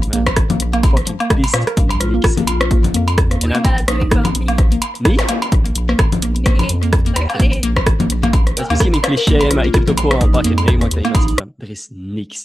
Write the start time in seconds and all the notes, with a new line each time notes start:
0.03 closed hi-hat
0.13 A#1 A#3, closed hi-hat
0.27 kick, cross-stick, closed hi-hat, cowbell
0.36 G#1, kick, cross-stick, closed hi-hat
0.50 A#3, closed hi-hat, low conga
0.60 A#1, closed hi-hat
0.73 A#3, closed hi-hat, low woodblock
0.83 kick, closed hi-hat, cowbell
0.97 cross-stick, closed hi-hat
1.07 F3, closed hi-hat
1.20 A#3, closed hi-hat, low woodblock
1.30 G#3, kick, cross-stick, closed hi-hat
1.44 closed hi-hat, cowbell
1.54 A#2, cross-stick, closed hi-hat, low woodblock
1.67 A#4, cross-stick, closed hi-hat
1.77 A#1 A#3, kick, closed hi-hat
1.90 closed hi-hat, cowbell
2.00 A#1 F4, cross-stick, closed hi-hat
2.14 A#3 F4
2.24 G#1, kick, cross-stick, closed hi-hat
2.37 A#3, closed hi-hat, low conga
2.47 A#1 F4, closed hi-hat, cowbell
2.61 F4, cross-stick, closed hi-hat
2.71 A#3, kick, closed hi-hat
2.84 closed hi-hat, low conga
2.94 F2 A#3, closed hi-hat
3.08 closed hi-hat, cowbell
3.18 kick, cross-stick, closed hi-hat
3.31 A#3, cross-stick, closed hi-hat
3.41 D#2, closed hi-hat
3.55 A#3, closed hi-hat, low woodblock
3.65 A#1, kick, closed hi-hat, cowbell
3.78 closed hi-hat
3.88 A#1 A#3 D#4, cross-stick, closed hi-hat
4.01 D#4, kick
4.11 G#1 A#3, kick, cross-stick, closed hi-hat
4.25 closed hi-hat, cowbell, low conga
4.35 A#1, closed hi-hat
4.48 A#3, closed hi-hat, low woodblock
4.58 kick, cross-stick, closed hi-hat
4.72 A#3, closed hi-hat
4.82 closed hi-hat, cowbell
4.95 closed hi-hat
5.05 A#3, kick, cross-stick, closed hi-hat
5.19 cross-stick, closed hi-hat, zap
5.29 A#3, closed hi-hat, low woodblock
5.42 closed hi-hat, cowbell
5.52 A#1, kick, closed hi-hat
5.65 A#3, closed hi-hat
5.75 A#1, closed hi-hat
5.89 A#3, cross-stick
5.99 G#1, kick, cross-stick, closed hi-hat, cowbell
6.12 closed hi-hat, low conga
6.22 A#1 A#3, closed hi-hat
6.36 closed hi-hat
6.46 A#3, kick, cross-stick, closed hi-hat
6.59 closed hi-hat, cowbell, low conga
6.69 F2, closed hi-hat
6.83 A#3, closed hi-hat
6.93 kick, cross-stick, closed hi-hat
7.06 A#3, closed hi-hat
7.16 D#2, cross-stick, closed hi-hat, cowbell
7.30 closed hi-hat, low woodblock
7.40 A#1 A#3, kick, closed hi-hat
7.53 closed hi-hat
7.63 A#1 A#3, closed hi-hat
7.76 kick, cross-stick, cowbell
7.86 G#1, kick, cross-stick, closed hi-hat
8.00 A#3, closed hi-hat, low conga
8.10 A#1, closed hi-hat
8.23 A#3, closed hi-hat, low conga, low woodblock
8.33 kick, closed hi-hat, cowbell
8.47 cross-stick, closed hi-hat
8.57 A#4, closed hi-hat
8.70 D#2 A#3, closed hi-hat, low woodblock
8.80 A#4, kick, cross-stick, closed hi-hat
8.94 closed hi-hat, cowbell
9.04 cross-stick, closed hi-hat, low woodblock
9.17 A#4, closed hi-hat
9.27 A#1 A#3, kick, closed hi-hat
9.41 closed hi-hat, cowbell
9.51 A#1 F4, cross-stick, closed hi-hat
9.64 A#3 F4
9.74 G#1, kick, cross-stick, closed hi-hat
9.87 A#3, closed hi-hat, low conga
9.97 A#1, closed hi-hat, cowbell
10.11 cross-stick, closed hi-hat
10.21 A#3 D#4, kick, closed hi-hat
10.34 D#4, closed hi-hat, low conga
10.44 F2 A#3, closed hi-hat
10.58 closed hi-hat, cowbell
10.68 kick, cross-stick, closed hi-hat
10.81 A#3, cross-stick, closed hi-hat
10.91 D#2, closed hi-hat
11.05 A#3, closed hi-hat, low woodblock
11.15 A#1 D#4, kick, closed hi-hat, cowbell
11.28 D#4, closed hi-hat